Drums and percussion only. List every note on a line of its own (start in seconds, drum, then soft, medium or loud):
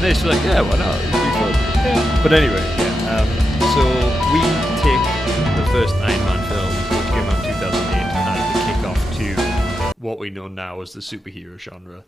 0.10 kick loud
0.10 ride medium
0.31 snare loud
0.31 ride loud
0.52 kick medium
0.52 ride medium
0.71 kick loud
0.71 ride loud
0.92 ride medium
1.13 snare loud
1.13 ride loud
1.33 ride medium
1.54 kick loud
1.54 ride loud
1.74 kick loud
1.74 ride medium
1.95 snare loud
1.95 ride loud
2.16 kick loud
2.16 ride medium
2.36 kick loud
2.36 ride loud
2.57 ride medium
2.78 snare loud
2.78 ride loud
2.99 ride medium
3.18 kick loud
3.18 ride loud
3.40 kick loud
3.40 ride medium
3.60 snare loud
3.60 ride loud
3.81 kick loud
3.81 ride medium
4.01 kick loud
4.01 ride loud
4.23 ride medium
4.42 snare loud
4.42 ride loud
4.63 ride medium
4.83 kick loud
4.83 ride loud
5.04 ride medium
5.27 snare medium
5.37 high tom medium
5.46 mid tom loud
5.57 floor tom loud
5.66 kick loud
5.66 open hi-hat medium
5.88 open hi-hat medium
6.08 snare loud
6.08 open hi-hat medium
6.28 kick medium
6.28 open hi-hat medium
6.49 open hi-hat medium
6.70 snare soft
6.70 open hi-hat medium
6.91 snare loud
6.91 open hi-hat medium
7.10 kick medium
7.10 open hi-hat medium
7.31 kick loud
7.31 open hi-hat medium
7.52 open hi-hat medium
7.72 snare loud
7.72 open hi-hat medium
7.93 kick medium
7.93 open hi-hat medium
8.13 open hi-hat medium
8.34 snare soft
8.34 open hi-hat medium
8.54 snare loud
8.54 open hi-hat medium
8.75 kick medium
8.75 open hi-hat soft
8.95 kick loud
8.95 open hi-hat medium
9.16 open hi-hat medium
9.37 snare loud
9.37 open hi-hat medium
9.57 kick medium
9.57 open hi-hat medium
9.68 snare soft
9.78 open hi-hat medium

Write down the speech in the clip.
this? She's like, yeah, why not? It'd be fun. Yeah. But anyway, yeah. Um, so we take the first Iron Man film, which came out in 2008, as the kickoff to what we know now as the superhero genre.